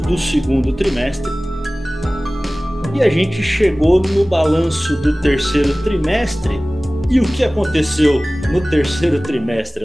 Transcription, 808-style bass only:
\new Staff \with { instrumentName = "808-style bass" } { \clef bass \time 4/4 \key a \major \tempo 4 = 75 e,,8 b,,16 e,,4.~ e,,16 e,,4 a,8~ | a,16 b,,8 e,4. a,,16 a,,8 a,,4 | d,8 d,16 d,4.~ d,16 d,8. fis,16 r8 | }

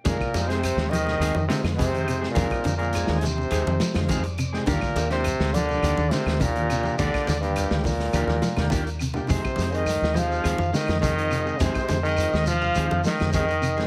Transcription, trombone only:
\new Staff \with { instrumentName = "Trombone" } { \clef bass \time 4/4 \key f \dorian \tempo 4 = 104 bes,8. c8. ees4 c8 c4 | bes,8. bes,8. c2 r8 | bes,8. c8. d4 c8 bes,4 | d8. g,8. bes,2 r8 |
c8. ees8. f4 ees8 ees4 | c8. ees8. f4 ees8 ees4 | }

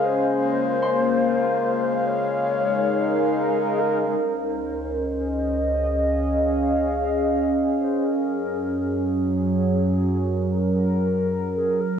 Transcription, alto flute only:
\new Staff \with { instrumentName = "Alto flute" } { \time 4/4 \key des \major \tempo 4 = 60 c''2 des''4. aes'16 bes'16 | c''2 des''4 ees''8 r16 c''16 | bes'8. bes'16 aes'2 r8 aes'16 bes'16 | }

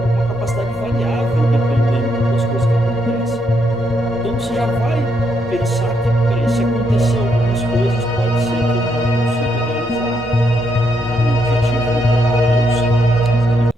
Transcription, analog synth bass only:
\new Staff \with { instrumentName = "Analog synth bass" } { \clef bass \time 4/4 \key bes \minor \tempo 4 = 70 bes,8 bes,8 bes,8 bes,8 bes,8 bes,8 bes,8 bes8 | bes,8 bes,8 bes,8 bes,8 bes,8 bes,8 bes,8 bes8 | bes,8 bes,8 bes,8 bes,8 bes,8 bes,8 bes,8 bes8 | bes,8 bes,8 bes,8 bes,8 bes,8 bes,8 bes,8 bes8 | }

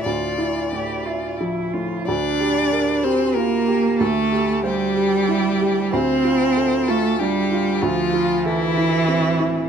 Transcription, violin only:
\new Staff \with { instrumentName = "Violin" } { \time 3/4 \key d \minor \tempo 4 = 94 d''2 r4 | d''4. c''8 bes'4 | a'4 g'2 | c''4. a'8 g'4 |
f'4 e'2 | }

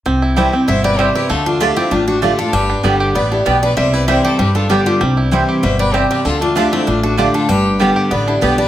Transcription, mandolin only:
\new Staff \with { instrumentName = "Mandolin" } { \time 4/4 \key c \major \tempo 4 = 194 r4 <c' e' c'' g''>8 r4. <c' e' c'' g''>8 r8 | r4 <a f' d'' a''>8 r4. <a f' d'' a''>8 r8 | r4 <b g' d'' g''>8 r4. <b g' d'' g''>8 r8 | r4 <c' e' c'' g''>8 r4. <b g' d'' g''>8 r8 |
r4 <c' e' c'' g''>8 r4. <c' e' c'' g''>8 r8 | r4 <a f' d'' a''>8 r4. <a f' d'' a''>8 r8 | r4 <b g' d'' g''>8 r4. <b g' d'' g''>8 r8 | }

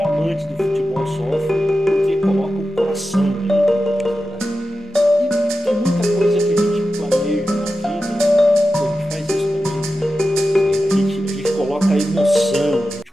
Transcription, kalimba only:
\new Staff \with { instrumentName = "Kalimba" } { \time 12/8 \key ees \major \tempo 4. = 111 << { r2. r8 bes'4 g'4. | r2. r8 d''4 bes'4. | r2. r8 c''4 aes'4. | r2. r8 f''4 d''4. |
r2. r8 bes'4 g'4. | r2. r8 d''4 bes'4. | } \\ { ees4 r8 g'4 ees4 r8 g'4 g'4 | g4 r8 bes'4 g4 r8 bes'4 bes'4 | bes4 r8 d''4 bes8 r4 f4 aes'4 | aes4 r8 c''4 aes8 r4 bes4 d''4 |
ees4 r8 g'4 ees4 r8 g'4 g'4 | g4 r8 bes'4 g4 r8 bes'4 bes'4 | } >> }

